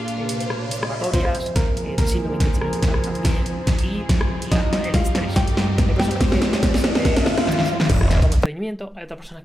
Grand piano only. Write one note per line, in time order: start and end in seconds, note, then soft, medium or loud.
0.00 1.06 F5 medium
1.14 1.51 C4 medium
1.14 1.51 C5 medium
1.56 1.93 A#3 medium
1.56 1.93 A#4 medium
1.98 2.54 A#3 medium
1.98 2.54 A#4 medium
2.61 4.44 A#3 medium
2.61 4.44 A#4 medium
4.52 4.89 D#4 medium
4.52 4.89 D#5 medium
4.94 5.31 F4 medium
4.94 5.31 F5 medium
5.36 5.92 G4 medium
5.36 5.92 G5 loud
5.99 7.47 G4 medium
5.99 7.47 G5 loud